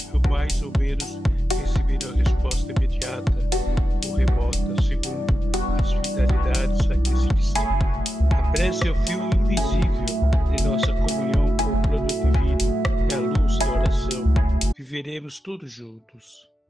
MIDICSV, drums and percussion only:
0, 0, Header, 1, 2, 480
1, 0, Start_track
1, 0, Tempo, 504202
1, 1192, Time_signature, 4, 2, 24, 8
1, 14024, End_track
2, 0, Start_track
2, 0, Title_t, "Drums"
2, 232, Note_on_c, 9, 36, 113
2, 327, Note_off_c, 9, 36, 0
2, 473, Note_on_c, 9, 46, 81
2, 568, Note_off_c, 9, 46, 0
2, 712, Note_on_c, 9, 36, 115
2, 807, Note_off_c, 9, 36, 0
2, 953, Note_on_c, 9, 46, 79
2, 1048, Note_off_c, 9, 46, 0
2, 1192, Note_on_c, 9, 36, 125
2, 1287, Note_off_c, 9, 36, 0
2, 1432, Note_on_c, 9, 46, 83
2, 1528, Note_off_c, 9, 46, 0
2, 1672, Note_on_c, 9, 36, 118
2, 1767, Note_off_c, 9, 36, 0
2, 1912, Note_on_c, 9, 46, 88
2, 2007, Note_off_c, 9, 46, 0
2, 2152, Note_on_c, 9, 36, 117
2, 2247, Note_off_c, 9, 36, 0
2, 2392, Note_on_c, 9, 46, 87
2, 2487, Note_off_c, 9, 46, 0
2, 2632, Note_on_c, 9, 36, 120
2, 2727, Note_off_c, 9, 36, 0
2, 2872, Note_on_c, 9, 46, 89
2, 2967, Note_off_c, 9, 46, 0
2, 3112, Note_on_c, 9, 36, 125
2, 3207, Note_off_c, 9, 36, 0
2, 3352, Note_on_c, 9, 46, 87
2, 3447, Note_off_c, 9, 46, 0
2, 3592, Note_on_c, 9, 36, 127
2, 3687, Note_off_c, 9, 36, 0
2, 3832, Note_on_c, 9, 46, 86
2, 3927, Note_off_c, 9, 46, 0
2, 4072, Note_on_c, 9, 36, 126
2, 4167, Note_off_c, 9, 36, 0
2, 4313, Note_on_c, 9, 46, 87
2, 4408, Note_off_c, 9, 46, 0
2, 4552, Note_on_c, 9, 36, 121
2, 4647, Note_off_c, 9, 36, 0
2, 4792, Note_on_c, 9, 46, 88
2, 4888, Note_off_c, 9, 46, 0
2, 5032, Note_on_c, 9, 36, 126
2, 5127, Note_off_c, 9, 36, 0
2, 5272, Note_on_c, 9, 46, 84
2, 5367, Note_off_c, 9, 46, 0
2, 5512, Note_on_c, 9, 36, 123
2, 5607, Note_off_c, 9, 36, 0
2, 5752, Note_on_c, 9, 46, 83
2, 5847, Note_off_c, 9, 46, 0
2, 5992, Note_on_c, 9, 36, 115
2, 6087, Note_off_c, 9, 36, 0
2, 6232, Note_on_c, 9, 46, 87
2, 6327, Note_off_c, 9, 46, 0
2, 6472, Note_on_c, 9, 36, 117
2, 6567, Note_off_c, 9, 36, 0
2, 6712, Note_on_c, 9, 46, 83
2, 6808, Note_off_c, 9, 46, 0
2, 6952, Note_on_c, 9, 36, 118
2, 7047, Note_off_c, 9, 36, 0
2, 7192, Note_on_c, 9, 46, 86
2, 7287, Note_off_c, 9, 46, 0
2, 7432, Note_on_c, 9, 36, 118
2, 7527, Note_off_c, 9, 36, 0
2, 7672, Note_on_c, 9, 46, 85
2, 7768, Note_off_c, 9, 46, 0
2, 7912, Note_on_c, 9, 36, 118
2, 8007, Note_off_c, 9, 36, 0
2, 8152, Note_on_c, 9, 46, 86
2, 8247, Note_off_c, 9, 46, 0
2, 8392, Note_on_c, 9, 36, 109
2, 8393, Note_on_c, 9, 37, 87
2, 8487, Note_off_c, 9, 36, 0
2, 8488, Note_off_c, 9, 37, 0
2, 8632, Note_on_c, 9, 46, 83
2, 8727, Note_off_c, 9, 46, 0
2, 8872, Note_on_c, 9, 36, 115
2, 8967, Note_off_c, 9, 36, 0
2, 9112, Note_on_c, 9, 46, 79
2, 9207, Note_off_c, 9, 46, 0
2, 9352, Note_on_c, 9, 36, 118
2, 9447, Note_off_c, 9, 36, 0
2, 9592, Note_on_c, 9, 46, 84
2, 9688, Note_off_c, 9, 46, 0
2, 9832, Note_on_c, 9, 36, 115
2, 9927, Note_off_c, 9, 36, 0
2, 10073, Note_on_c, 9, 46, 80
2, 10168, Note_off_c, 9, 46, 0
2, 10312, Note_on_c, 9, 36, 115
2, 10312, Note_on_c, 9, 37, 88
2, 10407, Note_off_c, 9, 36, 0
2, 10407, Note_off_c, 9, 37, 0
2, 10553, Note_on_c, 9, 46, 76
2, 10648, Note_off_c, 9, 46, 0
2, 10792, Note_on_c, 9, 36, 115
2, 10887, Note_off_c, 9, 36, 0
2, 11033, Note_on_c, 9, 46, 78
2, 11128, Note_off_c, 9, 46, 0
2, 11272, Note_on_c, 9, 36, 114
2, 11367, Note_off_c, 9, 36, 0
2, 11512, Note_on_c, 9, 46, 81
2, 11607, Note_off_c, 9, 46, 0
2, 11752, Note_on_c, 9, 36, 116
2, 11847, Note_off_c, 9, 36, 0
2, 11992, Note_on_c, 9, 46, 80
2, 12088, Note_off_c, 9, 46, 0
2, 12232, Note_on_c, 9, 36, 112
2, 12232, Note_on_c, 9, 37, 92
2, 12327, Note_off_c, 9, 36, 0
2, 12327, Note_off_c, 9, 37, 0
2, 12473, Note_on_c, 9, 46, 82
2, 12568, Note_off_c, 9, 46, 0
2, 12712, Note_on_c, 9, 36, 114
2, 12808, Note_off_c, 9, 36, 0
2, 12952, Note_on_c, 9, 46, 80
2, 13047, Note_off_c, 9, 46, 0
2, 13192, Note_on_c, 9, 36, 121
2, 13287, Note_off_c, 9, 36, 0
2, 13432, Note_on_c, 9, 46, 79
2, 13527, Note_off_c, 9, 46, 0
2, 13672, Note_on_c, 9, 36, 118
2, 13767, Note_off_c, 9, 36, 0
2, 13912, Note_on_c, 9, 46, 83
2, 14007, Note_off_c, 9, 46, 0
2, 14024, End_track
0, 0, End_of_file